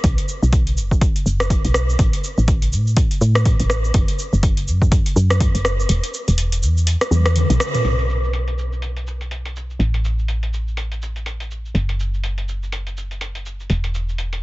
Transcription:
0.04 B1, kick, closed hi-hat, cabasa
0.18 closed hi-hat
0.29 cabasa
0.43 B1, cabasa
0.53 kick, closed hi-hat, cabasa
0.67 closed hi-hat
0.77 F#1, cabasa
0.91 kick, cabasa
1.01 kick, closed hi-hat, cabasa
1.16 closed hi-hat, cabasa
1.26 F#1, cabasa
1.40 cross-stick, closed hi-hat, cabasa
1.50 kick, closed hi-hat, cabasa
1.65 B1, closed hi-hat, cabasa
1.74 cross-stick, cabasa
1.90 cabasa
1.99 A1, kick, closed hi-hat, cabasa
2.13 closed hi-hat
2.24 cabasa
2.38 A1, cabasa
2.48 kick, closed hi-hat, cabasa
2.62 closed hi-hat
2.72 A2, cabasa
2.87 cabasa
2.97 kick, closed hi-hat, cabasa
3.11 closed hi-hat, cabasa
3.21 A2, cabasa
3.35 cross-stick, closed hi-hat, cabasa
3.45 kick, closed hi-hat, cabasa
3.60 A1, closed hi-hat, cabasa
3.70 cross-stick, cabasa
3.85 cabasa
3.94 F#1, kick, closed hi-hat, cabasa
4.08 closed hi-hat
4.19 cabasa
4.33 F#1, cabasa
4.43 kick, closed hi-hat, cabasa
4.57 closed hi-hat
4.67 F#2, cabasa
4.82 kick, cabasa
4.92 kick, closed hi-hat, cabasa
5.06 closed hi-hat, cabasa
5.16 F#2, cabasa
5.30 cross-stick, closed hi-hat, cabasa
5.40 kick, closed hi-hat, cabasa
5.55 F#1, closed hi-hat, cabasa
5.65 cross-stick, cabasa
5.80 cabasa
5.89 E1, closed hi-hat, cabasa
6.04 closed hi-hat, cabasa
6.14 cabasa
6.28 E1, closed hi-hat, cabasa
6.38 closed hi-hat, cabasa
6.52 closed hi-hat, cabasa
6.62 E2, cabasa
6.77 cabasa
6.87 closed hi-hat, cabasa
7.01 cross-stick, closed hi-hat, cabasa
7.11 E2, high tom, cabasa
7.26 cross-stick, closed hi-hat, cabasa
7.36 closed hi-hat, mid tom, cabasa
7.50 B1, closed hi-hat, mid tom, cabasa
7.60 cross-stick, cabasa
7.75 closed hi-hat, mid tom, cabasa
7.84 B1, closed hi-hat, cabasa
7.99 closed hi-hat
8.10 cabasa
8.24 cabasa
8.33 closed hi-hat, cabasa
8.48 closed hi-hat
8.58 cabasa
8.73 cabasa
8.82 closed hi-hat, cabasa
8.97 closed hi-hat, cabasa
9.07 cabasa
9.21 closed hi-hat, cabasa
9.31 closed hi-hat, cabasa
9.45 closed hi-hat, cabasa
9.56 cabasa
9.70 cabasa
9.79 A1, closed hi-hat, cabasa
9.94 closed hi-hat
10.05 cabasa
10.19 cabasa
10.28 closed hi-hat, cabasa
10.43 closed hi-hat
10.54 cabasa
10.68 cabasa
10.77 closed hi-hat, cabasa
10.92 closed hi-hat, cabasa
11.02 cabasa
11.16 closed hi-hat, cabasa
11.26 closed hi-hat, cabasa
11.40 closed hi-hat, cabasa
11.51 cabasa
11.65 cabasa
11.75 F#1, closed hi-hat, cabasa
11.89 closed hi-hat
12.00 cabasa
12.14 cabasa
12.24 closed hi-hat, cabasa
12.38 closed hi-hat
12.49 cabasa
12.63 cabasa
12.72 closed hi-hat, cabasa
12.87 closed hi-hat, cabasa
12.97 cabasa
13.11 closed hi-hat, cabasa
13.21 closed hi-hat, cabasa
13.35 closed hi-hat, cabasa
13.46 cabasa
13.60 cabasa
13.70 E1, closed hi-hat, cabasa
13.84 closed hi-hat, cabasa
13.94 cabasa
14.09 cabasa
14.18 closed hi-hat, cabasa
14.33 closed hi-hat

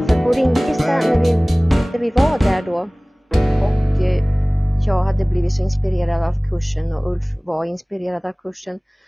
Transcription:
0.09 E2 E3 A3 D4 F#4, kick, closed hi-hat
0.33 muted fingered electric bass stroke, closed hi-hat
0.45 E2
0.55 E3 A3 D4 F#4, snare, closed hi-hat
0.68 muted fingered electric bass stroke
0.79 E3, closed hi-hat
1.01 E3 A3 D4 F#4, closed hi-hat
1.14 E2
1.25 closed hi-hat
1.48 E2, closed hi-hat
1.71 F#1 F#3 A#3 D4, kick, snare
2.17 F#1 F#3 A#3 D4, kick, snare
2.40 F#1 F#3 A#3 D4, kick, snare
3.31 G1 E3 A3 D4, kick, ride
3.35 F#4

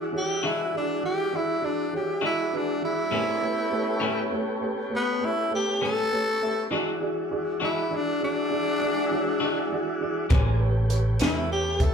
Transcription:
Already playing: G#3 D4 E4 F#4
0.12 E3 F#4 G#4 C#5
0.17 G4
0.43 E3 G#3 D4 E4 F#4 G#4 E5
0.74 E3 D4 F#4 G#4 D5
1.03 E3 F#4 G4 G#4 D5
1.33 E3 E4 F#4 G#4 D5
1.62 E3 D4 F#4 G#4 D5
1.93 E3 F#4 G4 G#4 C#5
2.21 E3 G#3 D4 E4 F#4 G#4 D5
2.53 E3 D4 F#4 G#4 B4
2.82 E3 E4 F#4 G#4 D5
3.11 A2 G3 A3 A#3 B3 C4 C#4 D4 G4 G#4 B4 C#5
3.41 A3 B3 C#4 G4 B4 C#5
3.71 A3 G4 B4 C#5
4.00 A2 G3 A3 B3 C#4 G4 B4 C#5
4.30 A3 G4 B4 C#5
4.61 A3 G4 B4 C#5
4.90 A3 G4 B4 C#5
4.96 B3
5.20 A3 G4 B4 C#5
5.25 E4
5.51 A3 G4 B4 C#5
5.81 A2 G3 A3 B3 C#4 G4 A4 B4 C#5
6.12 A3 G4 B4 C#5
6.41 A3 G4 B4 E5
6.70 E3 G#3 D4 E4 F#4 G#4 D5
7.00 E3 F#4 G#4 D5
7.31 E3 F#4 G#4 D5
7.60 E3 G#3 D4 E4 F#4 G#4 D5
7.90 E3 F#4 G#4 D5
7.95 D4
8.21 E3 D4 F#4 G#4 D5
8.50 E3 F#4 G#4 D5
8.81 E3 F#4 G#4 D5
9.11 E3 F#4 G#4 C#5
9.40 E3 G#3 D4 F#4 G#4 D5
9.72 E3 F#4 G#4 D5
10.01 E3 F#4 G#4 D5
10.30 A1 A2 G3 A#3 B3 C4 C#4 D4 G4 G#4 B4 C#5, kick, closed hi-hat
10.59 A3 B3 C#4 G4 B4 C#5
10.90 G4 B4 C#5, closed hi-hat
11.19 E2 A2 G3 B3 C#4 G4 B4 C#5, snare, closed hi-hat
11.25 E4
11.50 G4 B4 C#5
11.80 G4 A4 B4 E5, kick, closed hi-hat

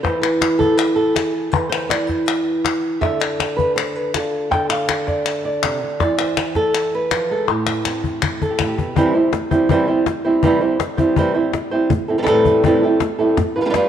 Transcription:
0.03 E3 C5, cajon bass, cajon slap, clap
0.22 B4, clap
0.41 cajon slap, clap
0.59 A4, cajon bass
0.77 B4, clap
0.96 A4
1.15 G#4, cajon slap, clap
1.33 A4
1.52 E3 B4, cajon bass, clap
1.69 C5, cajon slap, clap
1.89 D5, cajon slap, clap
2.07 C5, cajon bass, cajon slap
2.26 B4, clap
2.65 cajon slap, clap
3.01 D3 E5, cajon bass, cajon slap, clap
3.20 D5, cajon slap, clap
3.40 cajon slap, clap
3.57 B4, cajon bass
3.76 C5, clap
3.95 B4
4.14 F4 A4 D5, cajon slap, clap
4.51 D3 G5, cajon bass, cajon slap, clap
4.69 F5, cajon slap, clap
4.89 cajon slap, clap
5.07 D5, cajon bass, cajon slap
5.26 E5, clap
5.45 D5
5.63 C3, cajon slap, clap
5.83 D3
6.00 E3 D5, cajon bass, cajon slap, clap
6.19 C5, cajon slap, clap
6.37 cajon slap, clap
6.55 A4, cajon bass, cajon slap
6.75 clap
6.95 B4
7.11 F3, cajon slap, clap
7.31 G#3 A4
7.48 A2 G4, cajon slap, clap
7.67 cajon slap, clap
7.85 C4, cajon slap, clap
8.04 cajon bass
8.22 cajon bass, clap
8.42 A4, cajon bass
8.51 G4
8.59 A2 F4, cajon bass, clap
8.68 G4
8.78 B2, cajon bass
8.96 C3 E3 G3 C4 E4 C5, cajon bass
9.14 G3 C4 E4 C5
9.32 muted nylon-string guitar stroke, cajon slap
9.51 G3 C4 E4 C5, cajon bass
9.69 C3 E3 G3 C4 E4 C5, cajon bass
9.88 G3 C4 E4 C5
10.06 muted nylon-string guitar stroke, cajon slap
10.25 G3 C4 E4 C5
10.43 C3 E3 G3 C4 E4 C5, cajon bass
10.61 G3 C4 E4 C5, cajon slap
10.79 muted nylon-string guitar stroke, cajon slap
10.97 G3 C4 E4 C5, cajon bass
11.16 C3 E3 G3 C4 E4 C5, cajon bass
11.34 G3 C4 E4 C5
11.53 muted nylon-string guitar stroke, cajon slap
11.71 G3 C4 E4 C5
11.90 muted nylon-string guitar stroke, cajon bass
12.08 G3 C4 E4 A4, cajon slap
12.18 E3 G3 C4 E4 A4
12.22 E3 G3 C4 E4 A4, cajon slap
12.27 A2 E3 G3 C4 E4 A4
12.45 cajon bass
12.64 A2 E3 G3 C4 E4 A4, cajon bass
12.83 G3 C4 E4 A4
13.00 muted nylon-string guitar stroke, cajon slap
13.19 G3 C4 E4 A4
13.37 muted nylon-string guitar stroke, cajon bass, cajon slap
13.56 D4 F4 B4, cajon slap
13.61 G3 D4 F4 B4
13.65 G3 D4 F4 B4
13.70 G3 D4 F4 B4
13.74 G3 D4 F4 B4, cajon slap

